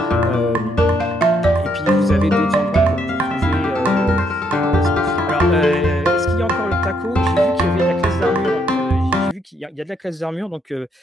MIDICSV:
0, 0, Header, 1, 4, 480
1, 0, Start_track
1, 0, Key_signature, -1, "major"
1, 0, Tempo, 439883
1, 125, Time_signature, 12, 3, 24, 8
1, 10159, End_track
2, 0, Start_track
2, 0, Title_t, "Balafon"
2, 0, Program_c, 0, 12
2, 856, Note_on_c, 0, 70, 88
2, 1096, Note_on_c, 0, 77, 91
2, 1099, Note_off_c, 0, 70, 0
2, 1320, Note_on_c, 0, 76, 90
2, 1340, Note_off_c, 0, 77, 0
2, 1548, Note_off_c, 0, 76, 0
2, 1573, Note_on_c, 0, 74, 97
2, 2033, Note_on_c, 0, 72, 88
2, 2067, Note_off_c, 0, 74, 0
2, 2521, Note_on_c, 0, 70, 73
2, 2537, Note_off_c, 0, 72, 0
2, 2765, Note_on_c, 0, 74, 88
2, 2774, Note_off_c, 0, 70, 0
2, 2993, Note_on_c, 0, 76, 85
2, 3016, Note_off_c, 0, 74, 0
2, 4401, Note_off_c, 0, 76, 0
2, 5912, Note_on_c, 0, 65, 86
2, 6148, Note_on_c, 0, 69, 95
2, 6150, Note_off_c, 0, 65, 0
2, 6608, Note_on_c, 0, 72, 78
2, 6635, Note_off_c, 0, 69, 0
2, 6834, Note_off_c, 0, 72, 0
2, 8038, Note_on_c, 0, 74, 107
2, 8507, Note_on_c, 0, 72, 99
2, 8538, Note_off_c, 0, 74, 0
2, 8963, Note_off_c, 0, 72, 0
2, 8972, Note_on_c, 0, 70, 95
2, 9212, Note_off_c, 0, 70, 0
2, 9218, Note_on_c, 0, 69, 86
2, 9677, Note_off_c, 0, 69, 0
2, 10159, End_track
3, 0, Start_track
3, 0, Title_t, "Kora"
3, 0, Program_c, 1, 46
3, 0, Note_on_c, 1, 50, 83
3, 0, Note_on_c, 1, 62, 62
3, 0, Note_on_c, 1, 64, 69
3, 0, Note_on_c, 1, 65, 67
3, 0, Note_on_c, 1, 67, 73
3, 0, Note_on_c, 1, 69, 71
3, 0, Note_on_c, 1, 70, 66
3, 115, Note_on_c, 1, 46, 81
3, 180, Note_off_c, 1, 50, 0
3, 180, Note_off_c, 1, 69, 0
3, 308, Note_off_c, 1, 70, 0
3, 362, Note_on_c, 1, 74, 64
3, 840, Note_off_c, 1, 62, 0
3, 845, Note_on_c, 1, 62, 83
3, 1086, Note_on_c, 1, 72, 57
3, 1179, Note_off_c, 1, 67, 0
3, 1320, Note_on_c, 1, 53, 77
3, 1385, Note_off_c, 1, 64, 0
3, 1409, Note_off_c, 1, 65, 0
3, 1566, Note_on_c, 1, 67, 61
3, 1572, Note_off_c, 1, 74, 0
3, 1624, Note_off_c, 1, 46, 0
3, 1624, Note_off_c, 1, 53, 0
3, 1808, Note_on_c, 1, 70, 60
3, 2042, Note_on_c, 1, 43, 82
3, 2282, Note_on_c, 1, 74, 68
3, 2381, Note_off_c, 1, 72, 0
3, 2523, Note_off_c, 1, 70, 0
3, 2527, Note_on_c, 1, 58, 81
3, 2527, Note_on_c, 1, 70, 65
3, 2677, Note_off_c, 1, 62, 0
3, 3007, Note_on_c, 1, 48, 84
3, 3067, Note_off_c, 1, 43, 0
3, 3107, Note_off_c, 1, 67, 0
3, 3249, Note_on_c, 1, 76, 70
3, 3370, Note_on_c, 1, 77, 61
3, 3490, Note_on_c, 1, 79, 69
3, 3491, Note_off_c, 1, 74, 0
3, 3607, Note_off_c, 1, 76, 0
3, 3611, Note_on_c, 1, 76, 63
3, 3677, Note_off_c, 1, 77, 0
3, 3732, Note_on_c, 1, 64, 77
3, 3733, Note_on_c, 1, 77, 66
3, 3850, Note_off_c, 1, 79, 0
3, 3854, Note_on_c, 1, 79, 62
3, 3916, Note_off_c, 1, 70, 0
3, 3970, Note_on_c, 1, 67, 66
3, 4096, Note_on_c, 1, 69, 73
3, 4161, Note_off_c, 1, 58, 0
3, 4214, Note_on_c, 1, 55, 69
3, 4216, Note_on_c, 1, 70, 61
3, 4323, Note_off_c, 1, 69, 0
3, 4327, Note_on_c, 1, 69, 62
3, 4452, Note_off_c, 1, 70, 0
3, 4456, Note_on_c, 1, 70, 69
3, 4509, Note_off_c, 1, 48, 0
3, 4509, Note_off_c, 1, 55, 0
3, 4566, Note_on_c, 1, 72, 64
3, 4688, Note_off_c, 1, 70, 0
3, 4692, Note_on_c, 1, 70, 61
3, 4739, Note_off_c, 1, 76, 0
3, 4758, Note_off_c, 1, 69, 0
3, 4819, Note_on_c, 1, 69, 68
3, 4823, Note_off_c, 1, 77, 0
3, 4871, Note_off_c, 1, 79, 0
3, 4933, Note_off_c, 1, 67, 0
3, 4936, Note_on_c, 1, 50, 75
3, 4938, Note_on_c, 1, 67, 68
3, 5049, Note_off_c, 1, 69, 0
3, 5054, Note_on_c, 1, 69, 61
3, 5119, Note_off_c, 1, 70, 0
3, 5167, Note_off_c, 1, 67, 0
3, 5171, Note_on_c, 1, 67, 65
3, 5295, Note_on_c, 1, 65, 69
3, 5360, Note_off_c, 1, 64, 0
3, 5410, Note_off_c, 1, 67, 0
3, 5412, Note_off_c, 1, 65, 0
3, 5414, Note_on_c, 1, 67, 67
3, 5417, Note_on_c, 1, 65, 77
3, 5529, Note_off_c, 1, 65, 0
3, 5533, Note_on_c, 1, 65, 65
3, 5651, Note_on_c, 1, 64, 69
3, 5768, Note_off_c, 1, 65, 0
3, 5772, Note_on_c, 1, 65, 63
3, 5862, Note_off_c, 1, 72, 0
3, 5893, Note_off_c, 1, 69, 0
3, 5896, Note_on_c, 1, 53, 74
3, 5897, Note_on_c, 1, 69, 67
3, 5949, Note_off_c, 1, 50, 0
3, 5961, Note_off_c, 1, 64, 0
3, 6137, Note_on_c, 1, 72, 66
3, 6370, Note_off_c, 1, 72, 0
3, 6375, Note_on_c, 1, 72, 66
3, 6609, Note_off_c, 1, 65, 0
3, 6613, Note_on_c, 1, 65, 84
3, 6614, Note_off_c, 1, 65, 0
3, 6614, Note_on_c, 1, 65, 75
3, 6955, Note_off_c, 1, 67, 0
3, 7089, Note_on_c, 1, 60, 79
3, 7091, Note_on_c, 1, 70, 60
3, 7157, Note_off_c, 1, 69, 0
3, 7322, Note_off_c, 1, 65, 0
3, 7327, Note_on_c, 1, 65, 71
3, 7671, Note_off_c, 1, 72, 0
3, 7802, Note_off_c, 1, 60, 0
3, 7807, Note_on_c, 1, 60, 84
3, 7807, Note_on_c, 1, 69, 70
3, 7872, Note_off_c, 1, 70, 0
3, 8045, Note_off_c, 1, 69, 0
3, 8050, Note_on_c, 1, 69, 65
3, 8277, Note_off_c, 1, 53, 0
3, 8290, Note_on_c, 1, 53, 88
3, 8521, Note_off_c, 1, 69, 0
3, 8526, Note_on_c, 1, 69, 74
3, 8764, Note_on_c, 1, 48, 81
3, 8767, Note_on_c, 1, 64, 68
3, 8824, Note_off_c, 1, 53, 0
3, 8832, Note_off_c, 1, 65, 0
3, 9010, Note_on_c, 1, 67, 66
3, 9243, Note_off_c, 1, 67, 0
3, 9248, Note_on_c, 1, 67, 65
3, 9473, Note_off_c, 1, 60, 0
3, 9478, Note_on_c, 1, 60, 81
3, 9480, Note_off_c, 1, 60, 0
3, 9480, Note_on_c, 1, 60, 74
3, 9959, Note_on_c, 1, 55, 83
3, 9959, Note_on_c, 1, 65, 59
3, 9964, Note_off_c, 1, 69, 0
3, 10025, Note_off_c, 1, 64, 0
3, 10159, Note_off_c, 1, 48, 0
3, 10159, Note_off_c, 1, 55, 0
3, 10159, Note_off_c, 1, 60, 0
3, 10159, Note_off_c, 1, 65, 0
3, 10159, Note_off_c, 1, 67, 0
3, 10159, End_track
4, 0, Start_track
4, 0, Title_t, "Calabash"
4, 126, Note_on_c, 9, 36, 57
4, 236, Note_off_c, 9, 36, 0
4, 250, Note_on_c, 9, 38, 50
4, 359, Note_off_c, 9, 38, 0
4, 603, Note_on_c, 9, 38, 57
4, 712, Note_off_c, 9, 38, 0
4, 728, Note_on_c, 9, 38, 17
4, 837, Note_off_c, 9, 38, 0
4, 849, Note_on_c, 9, 36, 62
4, 958, Note_off_c, 9, 36, 0
4, 974, Note_on_c, 9, 38, 43
4, 1083, Note_off_c, 9, 38, 0
4, 1215, Note_on_c, 9, 38, 19
4, 1324, Note_off_c, 9, 38, 0
4, 1333, Note_on_c, 9, 38, 67
4, 1442, Note_off_c, 9, 38, 0
4, 1463, Note_on_c, 9, 38, 17
4, 1572, Note_off_c, 9, 38, 0
4, 1579, Note_on_c, 9, 36, 59
4, 1688, Note_off_c, 9, 36, 0
4, 1699, Note_on_c, 9, 38, 42
4, 1808, Note_off_c, 9, 38, 0
4, 2061, Note_on_c, 9, 38, 54
4, 2170, Note_off_c, 9, 38, 0
4, 2294, Note_on_c, 9, 36, 64
4, 2294, Note_on_c, 9, 38, 20
4, 2403, Note_off_c, 9, 36, 0
4, 2403, Note_off_c, 9, 38, 0
4, 2417, Note_on_c, 9, 38, 48
4, 2526, Note_off_c, 9, 38, 0
4, 2769, Note_on_c, 9, 38, 61
4, 2878, Note_off_c, 9, 38, 0
4, 3005, Note_on_c, 9, 36, 67
4, 3115, Note_off_c, 9, 36, 0
4, 3127, Note_on_c, 9, 38, 50
4, 3236, Note_off_c, 9, 38, 0
4, 3492, Note_on_c, 9, 38, 60
4, 3601, Note_off_c, 9, 38, 0
4, 3607, Note_on_c, 9, 38, 17
4, 3716, Note_off_c, 9, 38, 0
4, 3733, Note_on_c, 9, 36, 66
4, 3842, Note_off_c, 9, 36, 0
4, 3848, Note_on_c, 9, 38, 46
4, 3957, Note_off_c, 9, 38, 0
4, 4207, Note_on_c, 9, 38, 64
4, 4316, Note_off_c, 9, 38, 0
4, 4446, Note_on_c, 9, 36, 66
4, 4555, Note_off_c, 9, 36, 0
4, 4563, Note_on_c, 9, 38, 44
4, 4672, Note_off_c, 9, 38, 0
4, 4923, Note_on_c, 9, 38, 55
4, 5032, Note_off_c, 9, 38, 0
4, 5164, Note_on_c, 9, 36, 62
4, 5164, Note_on_c, 9, 38, 19
4, 5273, Note_off_c, 9, 36, 0
4, 5273, Note_off_c, 9, 38, 0
4, 5291, Note_on_c, 9, 38, 42
4, 5400, Note_off_c, 9, 38, 0
4, 5417, Note_on_c, 9, 36, 38
4, 5526, Note_off_c, 9, 36, 0
4, 5538, Note_on_c, 9, 36, 41
4, 5647, Note_off_c, 9, 36, 0
4, 5657, Note_on_c, 9, 38, 49
4, 5766, Note_off_c, 9, 38, 0
4, 5777, Note_on_c, 9, 38, 49
4, 5886, Note_off_c, 9, 38, 0
4, 5895, Note_on_c, 9, 36, 61
4, 5895, Note_on_c, 9, 38, 58
4, 6004, Note_off_c, 9, 36, 0
4, 6004, Note_off_c, 9, 38, 0
4, 6137, Note_on_c, 9, 38, 20
4, 6246, Note_off_c, 9, 38, 0
4, 6257, Note_on_c, 9, 38, 46
4, 6366, Note_off_c, 9, 38, 0
4, 6371, Note_on_c, 9, 36, 56
4, 6480, Note_off_c, 9, 36, 0
4, 6612, Note_on_c, 9, 38, 57
4, 6721, Note_off_c, 9, 38, 0
4, 6730, Note_on_c, 9, 38, 17
4, 6839, Note_off_c, 9, 38, 0
4, 6846, Note_on_c, 9, 36, 62
4, 6955, Note_off_c, 9, 36, 0
4, 7088, Note_on_c, 9, 38, 66
4, 7197, Note_off_c, 9, 38, 0
4, 7328, Note_on_c, 9, 36, 64
4, 7437, Note_off_c, 9, 36, 0
4, 7456, Note_on_c, 9, 38, 51
4, 7565, Note_off_c, 9, 38, 0
4, 7692, Note_on_c, 9, 38, 18
4, 7801, Note_off_c, 9, 38, 0
4, 7809, Note_on_c, 9, 36, 63
4, 7918, Note_off_c, 9, 36, 0
4, 7930, Note_on_c, 9, 38, 57
4, 8039, Note_off_c, 9, 38, 0
4, 8169, Note_on_c, 9, 38, 20
4, 8278, Note_off_c, 9, 38, 0
4, 8289, Note_on_c, 9, 36, 69
4, 8289, Note_on_c, 9, 38, 69
4, 8398, Note_off_c, 9, 36, 0
4, 8398, Note_off_c, 9, 38, 0
4, 8412, Note_on_c, 9, 38, 23
4, 8521, Note_off_c, 9, 38, 0
4, 8771, Note_on_c, 9, 36, 66
4, 8771, Note_on_c, 9, 38, 64
4, 8880, Note_off_c, 9, 36, 0
4, 8880, Note_off_c, 9, 38, 0
4, 9004, Note_on_c, 9, 38, 22
4, 9113, Note_off_c, 9, 38, 0
4, 9120, Note_on_c, 9, 38, 53
4, 9229, Note_off_c, 9, 38, 0
4, 9475, Note_on_c, 9, 38, 72
4, 9584, Note_off_c, 9, 38, 0
4, 9597, Note_on_c, 9, 38, 20
4, 9706, Note_off_c, 9, 38, 0
4, 9717, Note_on_c, 9, 36, 66
4, 9827, Note_off_c, 9, 36, 0
4, 9958, Note_on_c, 9, 38, 82
4, 10067, Note_off_c, 9, 38, 0
4, 10159, End_track
0, 0, End_of_file